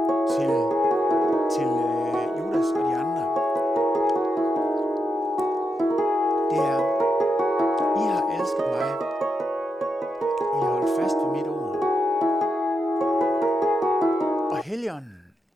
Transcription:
Already playing: E4 F#4 G#4
0.09 C#5
0.29 B4
0.48 A#4
0.71 G#4
0.84 G#4
0.91 F#4
1.09 E4 C#5
1.14 A#4 B4
1.21 F#4 G#4
1.28 D#4 E4
2.13 F#4
2.54 E4
2.75 G#4
3.36 C#5
3.55 B4
3.76 A#4
3.95 G#4
4.15 F#4
4.37 E4
4.56 D#4
5.38 F#4
5.79 E4
5.90 A#4
5.98 G#4
6.58 C#5
6.79 B4
7.00 A#4
7.20 G#4
7.39 F#4
7.59 E4
7.80 D#4
8.39 C#5
8.59 D#5
8.80 E5
9.00 D#5
9.21 C#5
9.40 B4
9.81 C#5
10.02 B4
10.21 A#4
10.40 G#4
10.62 F#4
10.82 E4
11.02 D#4
11.73 G#4
11.82 F#4
12.21 E4
12.41 G#4
13.01 C#5
13.21 B4
13.42 A#4
13.62 G#4
13.82 F#4
14.01 E4
14.20 D#4

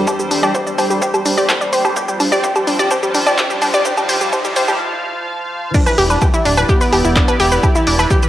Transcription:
Already playing: E2 G3 D4 A4 C5, riser
0.07 G4 C5, kick, low woodblock, shaker
0.19 G3 G4, shaker
0.31 G3 D4, open hi-hat, shaker
0.43 G4 D5, low woodblock, shaker
0.55 G3 C5, kick, shaker
0.67 G3 D5, shaker
0.78 G4 C5, open hi-hat, low woodblock, shaker
0.90 G3 G4, shaker
1.02 G4 C5, kick, shaker
1.14 G3 G4, low woodblock, shaker
1.25 G3 D4, open hi-hat, shaker
1.38 G4 D5, shaker
1.49 G3 C5, kick, clap, low woodblock, shaker
1.61 G3 D5, shaker
1.73 G4 C5, open hi-hat, shaker
1.85 G3 G4, low woodblock, shaker
1.96 F3 F4 G4 C5 G5 A5, kick, shaker
2.08 G3 G4, shaker
2.20 G3 D4, open hi-hat, low woodblock, shaker
2.32 G4 D5, shaker
2.44 G4 C5, kick, shaker
2.56 G3 G4, low woodblock, shaker
2.67 G3 D4, open hi-hat, shaker
2.79 G4 D5, shaker
2.91 G4 C5, kick, low woodblock, shaker
3.03 G3 G4, shaker
3.15 G3 D4, open hi-hat, shaker
3.27 G4 D5, low woodblock, shaker
3.38 G4 C5, kick, clap, shaker
3.50 G3 G4, shaker
3.62 G3 D4, open hi-hat, low woodblock, shaker
3.74 G4 D5, shaker
3.85 G4 C5 F5, kick, shaker
3.97 G3 G4, low woodblock, shaker
4.09 G4 C5, open hi-hat, shaker
4.21 G3 G4, shaker
4.33 G4 C5, kick, low woodblock, shaker
4.45 G3 G4, shaker
4.56 G4 C5, open hi-hat, shaker
4.68 G3 G4, low woodblock, shaker
5.74 D4 E4 G4 D5, kick, crash, shaker
5.86 E3 B4 B5, low woodblock, shaker
5.98 E1 E3 G4 G5, open hi-hat
6.10 D4 B4 B5, shaker
6.22 E3 G4 G5, kick, low woodblock, shaker
6.34 E3 E4 E5, shaker
6.45 D1 D4 D5, open hi-hat
6.57 E3 B4 B5, low woodblock, shaker
6.69 B3 G4 G5, kick, shaker
6.81 B4 B5, open hi-hat, shaker
6.92 E1 G4 G5, open hi-hat, low woodblock
7.04 E1 E4 E5, shaker
7.16 D4 D5, kick, clap, shaker
7.28 B4 B5, low woodblock, shaker
7.40 E1 G4 G5, open hi-hat
7.52 B4 B5, shaker
7.63 E4 G4 G5, kick, low woodblock, shaker
7.75 E3 E4 E5, shaker
7.87 E1 E3 D4 D5, open hi-hat
7.99 E4 B4 B5, low woodblock, shaker
8.11 E3 G4 G5, kick, shaker
8.23 E3 B4 B5, shaker

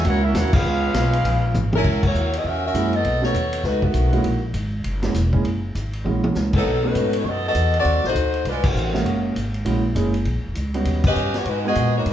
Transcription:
0.05 C#2 A#3 C#4 E4 F#4 A#4 C#5 F#5, kick, ride
0.23 A#3 C#4 E4 F#4 A#4 E5
0.34 D#2 A#3 C#4 E4 F#4 A#4 C#5 F#5, kick, snare, hi-hat pedal, ride
0.53 G#3 B3 C#4 F4 G#4 B4 F5, kick, crash
0.65 C#2
0.94 B1, kick, snare, hi-hat pedal, ride
1.13 ride
1.25 A#1, kick, ride
1.54 G#1, hi-hat pedal, high tom
1.73 F#3 C#4 E4 A#4, high tom
1.84 C#2, kick, crash
2.03 A#3 E4 F#4 C#5, kick, crash
2.14 D#2, hi-hat pedal
2.33 B3 E4 G#4 D#5, ride
2.44 E2 C#4 F#4 A#4 E5, kick
2.65 C#4 F#4 A#4 E5
2.74 F#2 G#3 A#3 C#4 E4 F#4, kick, hi-hat pedal, ride
2.93 B3 F#4 A4 D#5, ride
3.04 B1, kick, ride
3.22 A3 B3 C#4 D#4 F#4 A4 C#5, snare
3.34 D#2, kick, hi-hat pedal, ride
3.53 ride
3.64 C#2 A3 D#4 F#4 B4, kick, snare
3.82 D#3 A3 B3 F#4, kick
3.94 B1, kick, hi-hat pedal, ride
4.12 G#3 A#3 C#4 E4 F#4, ride
4.24 A#1, kick, ride
4.54 G#1, kick, hi-hat pedal, ride
4.84 F#1, kick, ride
5.02 G#3 A#3 C#4 E4 F#4, snare, ride
5.14 E1, kick, snare, hi-hat pedal, ride
5.33 G#3 A#3 C#4 E4 G#4, kick
5.45 F#1, kick, ride
5.75 G#1, kick, hi-hat pedal, ride
5.93 ride
6.04 A#1 G#3 A#3 C#4 E4 F#4, high tom
6.24 high tom
6.35 C#2, snare, hi-hat pedal
6.53 F#3 B3 D#4 A4, kick, crash
6.65 B1
6.83 A3 B3 C#4 D#4 F#4 B4
6.95 G#2, kick, hi-hat pedal, ride
7.13 ride
7.18 A3 D#4 F#4 C#5
7.24 F#2 C#5, kick
7.29 B3 F#4 A4 D#5
7.48 B3 F#4 A4 D#5
7.55 E2, kick, hi-hat pedal, ride
7.74 ride
7.79 C4 F#4 A4 D5
7.85 D#2, kick, ride
7.96 C2
8.04 A1 A3 D#4 F#4 C5, snare
8.15 D2, kick, hi-hat pedal, ride
8.34 ride
8.45 C2 G#3 D4 F4 B4, kick, ride
8.64 D#3 A3 C4 F#4, kick, crash
8.75 A1, hi-hat pedal
8.93 G#3 A#3 C#4 F#4 E5, snare
9.05 F#1, kick, ride
9.36 G#1, kick, hi-hat pedal, ride
9.54 ride
9.65 A#1 G#3 A#3 C#4 E4 F#4, kick, ride
9.95 F#1 G#3 A#3 C#4 E4 G#4, kick, hi-hat pedal, ride
10.14 ride
10.25 A#1, kick, ride
10.36 G#1
10.46 F1
10.55 C#2, kick, hi-hat pedal, ride
10.74 G3 B3 C#4 D#4 F#4, ride
10.85 D#2, kick, ride
11.04 C#4 G4 B4 D#5, kick, crash
11.15 G2, hi-hat pedal
11.34 B3 F#4 G4 C#5, snare, ride
11.45 G#2 G#3 D#4 F#4 B4, kick, ride
11.64 G#3 B3 D#4 F#4 G#4 A#4 D#5
11.75 A#2, kick, hi-hat pedal, ride
11.97 A#3 D#4 F#4 C#5
12.06 G#2 F#4, kick, ride

